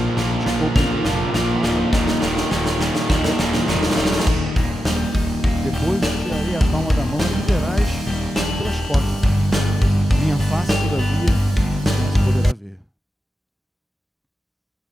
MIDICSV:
0, 0, Header, 1, 5, 480
1, 0, Start_track
1, 0, Tempo, 584226
1, 1586, Time_signature, 4, 2, 24, 8
1, 10287, End_track
2, 0, Start_track
2, 0, Title_t, "Clean electric guitar"
2, 0, Program_c, 0, 27
2, 0, Note_on_c, 0, 46, 72
2, 0, Note_on_c, 0, 58, 64
2, 0, Note_on_c, 0, 63, 79
2, 139, Note_off_c, 0, 58, 0
2, 139, Note_on_c, 0, 58, 66
2, 384, Note_on_c, 0, 65, 72
2, 408, Note_off_c, 0, 63, 0
2, 625, Note_on_c, 0, 70, 82
2, 852, Note_off_c, 0, 65, 0
2, 862, Note_on_c, 0, 65, 67
2, 864, Note_off_c, 0, 46, 0
2, 1101, Note_off_c, 0, 58, 0
2, 1104, Note_on_c, 0, 58, 75
2, 1347, Note_on_c, 0, 63, 70
2, 1583, Note_on_c, 0, 39, 80
2, 1585, Note_off_c, 0, 65, 0
2, 2065, Note_off_c, 0, 58, 0
2, 2068, Note_on_c, 0, 51, 73
2, 2307, Note_on_c, 0, 58, 73
2, 2541, Note_off_c, 0, 70, 0
2, 2544, Note_on_c, 0, 62, 80
2, 2569, Note_off_c, 0, 63, 0
2, 2781, Note_off_c, 0, 58, 0
2, 2787, Note_off_c, 0, 39, 0
2, 2791, Note_on_c, 0, 58, 70
2, 3019, Note_off_c, 0, 51, 0
2, 3029, Note_on_c, 0, 51, 71
2, 3272, Note_on_c, 0, 55, 79
2, 3507, Note_off_c, 0, 62, 0
2, 3509, Note_off_c, 0, 51, 0
2, 3510, Note_on_c, 0, 39, 77
2, 3511, Note_off_c, 0, 55, 0
2, 3511, Note_off_c, 0, 58, 0
2, 3753, Note_on_c, 0, 46, 77
2, 3992, Note_on_c, 0, 55, 75
2, 4231, Note_on_c, 0, 51, 70
2, 4468, Note_on_c, 0, 58, 78
2, 4710, Note_off_c, 0, 39, 0
2, 4713, Note_off_c, 0, 55, 0
2, 4716, Note_on_c, 0, 55, 72
2, 4951, Note_off_c, 0, 46, 0
2, 4952, Note_on_c, 0, 62, 87
2, 5191, Note_off_c, 0, 55, 0
2, 5194, Note_on_c, 0, 55, 73
2, 5430, Note_off_c, 0, 51, 0
2, 5431, Note_on_c, 0, 39, 77
2, 5669, Note_off_c, 0, 58, 0
2, 5671, Note_on_c, 0, 46, 78
2, 5904, Note_off_c, 0, 55, 0
2, 5907, Note_on_c, 0, 55, 70
2, 6150, Note_on_c, 0, 51, 75
2, 6174, Note_off_c, 0, 62, 0
2, 6387, Note_on_c, 0, 58, 75
2, 6624, Note_off_c, 0, 55, 0
2, 6628, Note_on_c, 0, 55, 73
2, 6629, Note_off_c, 0, 39, 0
2, 6869, Note_off_c, 0, 46, 0
2, 6869, Note_on_c, 0, 62, 84
2, 7103, Note_off_c, 0, 55, 0
2, 7106, Note_on_c, 0, 55, 81
2, 7343, Note_on_c, 0, 43, 82
2, 7347, Note_off_c, 0, 58, 0
2, 7348, Note_off_c, 0, 51, 0
2, 7585, Note_on_c, 0, 50, 82
2, 7818, Note_off_c, 0, 55, 0
2, 7822, Note_on_c, 0, 59, 79
2, 8066, Note_on_c, 0, 55, 84
2, 8306, Note_off_c, 0, 62, 0
2, 8306, Note_on_c, 0, 62, 81
2, 8537, Note_off_c, 0, 59, 0
2, 8544, Note_off_c, 0, 43, 0
2, 8546, Note_on_c, 0, 59, 73
2, 8784, Note_on_c, 0, 67, 88
2, 8785, Note_off_c, 0, 50, 0
2, 9018, Note_off_c, 0, 59, 0
2, 9027, Note_on_c, 0, 59, 72
2, 9266, Note_on_c, 0, 43, 81
2, 9505, Note_off_c, 0, 62, 0
2, 9505, Note_on_c, 0, 50, 83
2, 9737, Note_off_c, 0, 59, 0
2, 9747, Note_on_c, 0, 59, 74
2, 9984, Note_off_c, 0, 55, 0
2, 9988, Note_on_c, 0, 55, 77
2, 10226, Note_on_c, 0, 62, 80
2, 10287, Note_off_c, 0, 43, 0
2, 10287, Note_off_c, 0, 50, 0
2, 10287, Note_off_c, 0, 55, 0
2, 10287, Note_off_c, 0, 59, 0
2, 10287, Note_off_c, 0, 62, 0
2, 10287, Note_off_c, 0, 67, 0
2, 10287, End_track
3, 0, Start_track
3, 0, Title_t, "Overdriven electric guitar"
3, 0, Program_c, 1, 29
3, 0, Note_on_c, 1, 46, 78
3, 0, Note_on_c, 1, 53, 83
3, 0, Note_on_c, 1, 58, 80
3, 131, Note_off_c, 1, 46, 0
3, 134, Note_off_c, 1, 53, 0
3, 140, Note_on_c, 1, 46, 86
3, 144, Note_on_c, 1, 53, 89
3, 146, Note_off_c, 1, 58, 0
3, 149, Note_on_c, 1, 58, 91
3, 370, Note_off_c, 1, 46, 0
3, 373, Note_off_c, 1, 53, 0
3, 379, Note_on_c, 1, 46, 84
3, 383, Note_off_c, 1, 58, 0
3, 383, Note_on_c, 1, 53, 88
3, 387, Note_on_c, 1, 58, 88
3, 607, Note_off_c, 1, 46, 0
3, 611, Note_off_c, 1, 53, 0
3, 617, Note_on_c, 1, 46, 89
3, 621, Note_off_c, 1, 58, 0
3, 621, Note_on_c, 1, 53, 96
3, 624, Note_on_c, 1, 58, 101
3, 851, Note_off_c, 1, 46, 0
3, 854, Note_off_c, 1, 53, 0
3, 860, Note_on_c, 1, 46, 89
3, 864, Note_on_c, 1, 53, 80
3, 866, Note_off_c, 1, 58, 0
3, 869, Note_on_c, 1, 58, 95
3, 1090, Note_off_c, 1, 46, 0
3, 1094, Note_off_c, 1, 53, 0
3, 1100, Note_on_c, 1, 46, 88
3, 1104, Note_on_c, 1, 53, 96
3, 1105, Note_off_c, 1, 58, 0
3, 1108, Note_on_c, 1, 58, 109
3, 1333, Note_off_c, 1, 46, 0
3, 1336, Note_off_c, 1, 53, 0
3, 1343, Note_on_c, 1, 46, 84
3, 1346, Note_on_c, 1, 53, 81
3, 1348, Note_off_c, 1, 58, 0
3, 1351, Note_on_c, 1, 58, 90
3, 1570, Note_off_c, 1, 46, 0
3, 1571, Note_off_c, 1, 53, 0
3, 1582, Note_on_c, 1, 39, 88
3, 1586, Note_on_c, 1, 46, 97
3, 1588, Note_off_c, 1, 58, 0
3, 1592, Note_on_c, 1, 51, 98
3, 1812, Note_off_c, 1, 39, 0
3, 1817, Note_off_c, 1, 46, 0
3, 1821, Note_off_c, 1, 51, 0
3, 1821, Note_on_c, 1, 39, 76
3, 1827, Note_on_c, 1, 46, 79
3, 1831, Note_on_c, 1, 51, 88
3, 2049, Note_off_c, 1, 39, 0
3, 2053, Note_off_c, 1, 46, 0
3, 2057, Note_off_c, 1, 51, 0
3, 2059, Note_on_c, 1, 39, 89
3, 2063, Note_on_c, 1, 46, 99
3, 2067, Note_on_c, 1, 51, 92
3, 2292, Note_off_c, 1, 39, 0
3, 2297, Note_off_c, 1, 46, 0
3, 2302, Note_off_c, 1, 51, 0
3, 2302, Note_on_c, 1, 39, 85
3, 2306, Note_on_c, 1, 46, 95
3, 2312, Note_on_c, 1, 51, 92
3, 2530, Note_off_c, 1, 39, 0
3, 2535, Note_off_c, 1, 46, 0
3, 2537, Note_off_c, 1, 51, 0
3, 2540, Note_on_c, 1, 39, 102
3, 2545, Note_on_c, 1, 46, 93
3, 2547, Note_on_c, 1, 51, 111
3, 2770, Note_off_c, 1, 39, 0
3, 2774, Note_off_c, 1, 46, 0
3, 2780, Note_off_c, 1, 51, 0
3, 2780, Note_on_c, 1, 39, 92
3, 2784, Note_on_c, 1, 46, 98
3, 2790, Note_on_c, 1, 51, 92
3, 3010, Note_off_c, 1, 39, 0
3, 3015, Note_off_c, 1, 46, 0
3, 3019, Note_off_c, 1, 51, 0
3, 3020, Note_on_c, 1, 39, 94
3, 3025, Note_on_c, 1, 46, 106
3, 3029, Note_on_c, 1, 51, 110
3, 3250, Note_off_c, 1, 39, 0
3, 3253, Note_off_c, 1, 46, 0
3, 3258, Note_off_c, 1, 51, 0
3, 3260, Note_on_c, 1, 39, 91
3, 3263, Note_on_c, 1, 46, 90
3, 3268, Note_on_c, 1, 51, 96
3, 3490, Note_off_c, 1, 39, 0
3, 3492, Note_off_c, 1, 46, 0
3, 3494, Note_off_c, 1, 51, 0
3, 10287, End_track
4, 0, Start_track
4, 0, Title_t, "Fingered electric bass"
4, 0, Program_c, 2, 33
4, 137, Note_on_c, 2, 34, 93
4, 295, Note_off_c, 2, 34, 0
4, 379, Note_on_c, 2, 34, 90
4, 536, Note_off_c, 2, 34, 0
4, 621, Note_on_c, 2, 34, 90
4, 778, Note_off_c, 2, 34, 0
4, 860, Note_on_c, 2, 29, 88
4, 1018, Note_off_c, 2, 29, 0
4, 1103, Note_on_c, 2, 34, 94
4, 1259, Note_off_c, 2, 34, 0
4, 1344, Note_on_c, 2, 26, 90
4, 1501, Note_off_c, 2, 26, 0
4, 1583, Note_on_c, 2, 27, 93
4, 1740, Note_off_c, 2, 27, 0
4, 1825, Note_on_c, 2, 27, 86
4, 1981, Note_off_c, 2, 27, 0
4, 2065, Note_on_c, 2, 27, 96
4, 2378, Note_off_c, 2, 27, 0
4, 2544, Note_on_c, 2, 39, 87
4, 2701, Note_off_c, 2, 39, 0
4, 2785, Note_on_c, 2, 27, 92
4, 2942, Note_off_c, 2, 27, 0
4, 3028, Note_on_c, 2, 27, 98
4, 3185, Note_off_c, 2, 27, 0
4, 3267, Note_on_c, 2, 27, 93
4, 3424, Note_off_c, 2, 27, 0
4, 3508, Note_on_c, 2, 27, 97
4, 3667, Note_off_c, 2, 27, 0
4, 3746, Note_on_c, 2, 27, 93
4, 3906, Note_off_c, 2, 27, 0
4, 3982, Note_on_c, 2, 27, 91
4, 4144, Note_off_c, 2, 27, 0
4, 4229, Note_on_c, 2, 27, 93
4, 4388, Note_off_c, 2, 27, 0
4, 4468, Note_on_c, 2, 27, 93
4, 4628, Note_off_c, 2, 27, 0
4, 4705, Note_on_c, 2, 27, 96
4, 4866, Note_off_c, 2, 27, 0
4, 4942, Note_on_c, 2, 27, 92
4, 5104, Note_off_c, 2, 27, 0
4, 5184, Note_on_c, 2, 27, 95
4, 5345, Note_off_c, 2, 27, 0
4, 5429, Note_on_c, 2, 27, 103
4, 5588, Note_off_c, 2, 27, 0
4, 5668, Note_on_c, 2, 27, 93
4, 5827, Note_off_c, 2, 27, 0
4, 5906, Note_on_c, 2, 27, 98
4, 6066, Note_off_c, 2, 27, 0
4, 6148, Note_on_c, 2, 27, 98
4, 6308, Note_off_c, 2, 27, 0
4, 6388, Note_on_c, 2, 27, 96
4, 6547, Note_off_c, 2, 27, 0
4, 6627, Note_on_c, 2, 27, 100
4, 6787, Note_off_c, 2, 27, 0
4, 6867, Note_on_c, 2, 27, 90
4, 7026, Note_off_c, 2, 27, 0
4, 7103, Note_on_c, 2, 27, 94
4, 7264, Note_off_c, 2, 27, 0
4, 7346, Note_on_c, 2, 31, 98
4, 7506, Note_off_c, 2, 31, 0
4, 7585, Note_on_c, 2, 31, 96
4, 7745, Note_off_c, 2, 31, 0
4, 7822, Note_on_c, 2, 31, 106
4, 7983, Note_off_c, 2, 31, 0
4, 8064, Note_on_c, 2, 31, 103
4, 8224, Note_off_c, 2, 31, 0
4, 8303, Note_on_c, 2, 31, 97
4, 8463, Note_off_c, 2, 31, 0
4, 8537, Note_on_c, 2, 31, 93
4, 8699, Note_off_c, 2, 31, 0
4, 8777, Note_on_c, 2, 31, 92
4, 8939, Note_off_c, 2, 31, 0
4, 9018, Note_on_c, 2, 31, 97
4, 9180, Note_off_c, 2, 31, 0
4, 9264, Note_on_c, 2, 31, 93
4, 9423, Note_off_c, 2, 31, 0
4, 9503, Note_on_c, 2, 31, 89
4, 9663, Note_off_c, 2, 31, 0
4, 9740, Note_on_c, 2, 31, 99
4, 9900, Note_off_c, 2, 31, 0
4, 9984, Note_on_c, 2, 31, 104
4, 10143, Note_off_c, 2, 31, 0
4, 10227, Note_on_c, 2, 31, 91
4, 10287, Note_off_c, 2, 31, 0
4, 10287, End_track
5, 0, Start_track
5, 0, Title_t, "Drums"
5, 140, Note_on_c, 9, 38, 71
5, 222, Note_off_c, 9, 38, 0
5, 380, Note_on_c, 9, 38, 83
5, 463, Note_off_c, 9, 38, 0
5, 622, Note_on_c, 9, 36, 111
5, 625, Note_on_c, 9, 38, 86
5, 704, Note_off_c, 9, 36, 0
5, 707, Note_off_c, 9, 38, 0
5, 861, Note_on_c, 9, 38, 91
5, 943, Note_off_c, 9, 38, 0
5, 1103, Note_on_c, 9, 38, 95
5, 1185, Note_off_c, 9, 38, 0
5, 1342, Note_on_c, 9, 38, 86
5, 1424, Note_off_c, 9, 38, 0
5, 1584, Note_on_c, 9, 36, 108
5, 1584, Note_on_c, 9, 38, 94
5, 1666, Note_off_c, 9, 36, 0
5, 1666, Note_off_c, 9, 38, 0
5, 1705, Note_on_c, 9, 38, 97
5, 1787, Note_off_c, 9, 38, 0
5, 1824, Note_on_c, 9, 38, 104
5, 1907, Note_off_c, 9, 38, 0
5, 1948, Note_on_c, 9, 38, 90
5, 2030, Note_off_c, 9, 38, 0
5, 2064, Note_on_c, 9, 38, 92
5, 2146, Note_off_c, 9, 38, 0
5, 2183, Note_on_c, 9, 38, 98
5, 2265, Note_off_c, 9, 38, 0
5, 2305, Note_on_c, 9, 38, 97
5, 2387, Note_off_c, 9, 38, 0
5, 2423, Note_on_c, 9, 38, 100
5, 2505, Note_off_c, 9, 38, 0
5, 2545, Note_on_c, 9, 36, 104
5, 2546, Note_on_c, 9, 38, 103
5, 2627, Note_off_c, 9, 36, 0
5, 2628, Note_off_c, 9, 38, 0
5, 2665, Note_on_c, 9, 38, 115
5, 2747, Note_off_c, 9, 38, 0
5, 2785, Note_on_c, 9, 38, 114
5, 2867, Note_off_c, 9, 38, 0
5, 2903, Note_on_c, 9, 38, 100
5, 2986, Note_off_c, 9, 38, 0
5, 3025, Note_on_c, 9, 38, 109
5, 3107, Note_off_c, 9, 38, 0
5, 3145, Note_on_c, 9, 38, 119
5, 3207, Note_off_c, 9, 38, 0
5, 3207, Note_on_c, 9, 38, 125
5, 3263, Note_off_c, 9, 38, 0
5, 3263, Note_on_c, 9, 38, 105
5, 3329, Note_off_c, 9, 38, 0
5, 3329, Note_on_c, 9, 38, 109
5, 3388, Note_off_c, 9, 38, 0
5, 3388, Note_on_c, 9, 38, 115
5, 3449, Note_off_c, 9, 38, 0
5, 3449, Note_on_c, 9, 38, 111
5, 3507, Note_on_c, 9, 36, 114
5, 3507, Note_on_c, 9, 49, 119
5, 3531, Note_off_c, 9, 38, 0
5, 3589, Note_off_c, 9, 49, 0
5, 3590, Note_off_c, 9, 36, 0
5, 3748, Note_on_c, 9, 36, 93
5, 3748, Note_on_c, 9, 46, 69
5, 3830, Note_off_c, 9, 36, 0
5, 3830, Note_off_c, 9, 46, 0
5, 3988, Note_on_c, 9, 38, 109
5, 3988, Note_on_c, 9, 46, 79
5, 4070, Note_off_c, 9, 38, 0
5, 4070, Note_off_c, 9, 46, 0
5, 4228, Note_on_c, 9, 36, 84
5, 4230, Note_on_c, 9, 46, 62
5, 4311, Note_off_c, 9, 36, 0
5, 4313, Note_off_c, 9, 46, 0
5, 4469, Note_on_c, 9, 36, 91
5, 4471, Note_on_c, 9, 46, 90
5, 4551, Note_off_c, 9, 36, 0
5, 4553, Note_off_c, 9, 46, 0
5, 4709, Note_on_c, 9, 46, 67
5, 4792, Note_off_c, 9, 46, 0
5, 4950, Note_on_c, 9, 38, 114
5, 4950, Note_on_c, 9, 46, 92
5, 5032, Note_off_c, 9, 38, 0
5, 5032, Note_off_c, 9, 46, 0
5, 5192, Note_on_c, 9, 46, 68
5, 5274, Note_off_c, 9, 46, 0
5, 5430, Note_on_c, 9, 36, 117
5, 5431, Note_on_c, 9, 46, 91
5, 5512, Note_off_c, 9, 36, 0
5, 5513, Note_off_c, 9, 46, 0
5, 5670, Note_on_c, 9, 36, 93
5, 5671, Note_on_c, 9, 46, 73
5, 5752, Note_off_c, 9, 36, 0
5, 5753, Note_off_c, 9, 46, 0
5, 5911, Note_on_c, 9, 38, 106
5, 5911, Note_on_c, 9, 46, 93
5, 5994, Note_off_c, 9, 38, 0
5, 5994, Note_off_c, 9, 46, 0
5, 6150, Note_on_c, 9, 36, 89
5, 6151, Note_on_c, 9, 46, 74
5, 6232, Note_off_c, 9, 36, 0
5, 6233, Note_off_c, 9, 46, 0
5, 6389, Note_on_c, 9, 36, 89
5, 6389, Note_on_c, 9, 46, 92
5, 6471, Note_off_c, 9, 36, 0
5, 6471, Note_off_c, 9, 46, 0
5, 6629, Note_on_c, 9, 46, 76
5, 6711, Note_off_c, 9, 46, 0
5, 6868, Note_on_c, 9, 38, 126
5, 6868, Note_on_c, 9, 46, 90
5, 6950, Note_off_c, 9, 38, 0
5, 6950, Note_off_c, 9, 46, 0
5, 7107, Note_on_c, 9, 46, 67
5, 7189, Note_off_c, 9, 46, 0
5, 7345, Note_on_c, 9, 46, 91
5, 7347, Note_on_c, 9, 36, 121
5, 7427, Note_off_c, 9, 46, 0
5, 7429, Note_off_c, 9, 36, 0
5, 7586, Note_on_c, 9, 36, 98
5, 7586, Note_on_c, 9, 46, 74
5, 7668, Note_off_c, 9, 36, 0
5, 7668, Note_off_c, 9, 46, 0
5, 7826, Note_on_c, 9, 38, 107
5, 7826, Note_on_c, 9, 46, 84
5, 7908, Note_off_c, 9, 38, 0
5, 7908, Note_off_c, 9, 46, 0
5, 8065, Note_on_c, 9, 36, 87
5, 8066, Note_on_c, 9, 46, 64
5, 8147, Note_off_c, 9, 36, 0
5, 8148, Note_off_c, 9, 46, 0
5, 8303, Note_on_c, 9, 46, 89
5, 8304, Note_on_c, 9, 36, 98
5, 8385, Note_off_c, 9, 46, 0
5, 8386, Note_off_c, 9, 36, 0
5, 8545, Note_on_c, 9, 46, 70
5, 8627, Note_off_c, 9, 46, 0
5, 8785, Note_on_c, 9, 38, 112
5, 8785, Note_on_c, 9, 46, 87
5, 8867, Note_off_c, 9, 38, 0
5, 8867, Note_off_c, 9, 46, 0
5, 9029, Note_on_c, 9, 46, 68
5, 9111, Note_off_c, 9, 46, 0
5, 9264, Note_on_c, 9, 36, 117
5, 9265, Note_on_c, 9, 46, 87
5, 9346, Note_off_c, 9, 36, 0
5, 9347, Note_off_c, 9, 46, 0
5, 9502, Note_on_c, 9, 46, 75
5, 9504, Note_on_c, 9, 36, 96
5, 9585, Note_off_c, 9, 46, 0
5, 9586, Note_off_c, 9, 36, 0
5, 9743, Note_on_c, 9, 38, 107
5, 9743, Note_on_c, 9, 46, 91
5, 9825, Note_off_c, 9, 38, 0
5, 9825, Note_off_c, 9, 46, 0
5, 9986, Note_on_c, 9, 36, 93
5, 9986, Note_on_c, 9, 46, 67
5, 10068, Note_off_c, 9, 36, 0
5, 10069, Note_off_c, 9, 46, 0
5, 10227, Note_on_c, 9, 36, 94
5, 10230, Note_on_c, 9, 46, 91
5, 10287, Note_off_c, 9, 36, 0
5, 10287, Note_off_c, 9, 46, 0
5, 10287, End_track
0, 0, End_of_file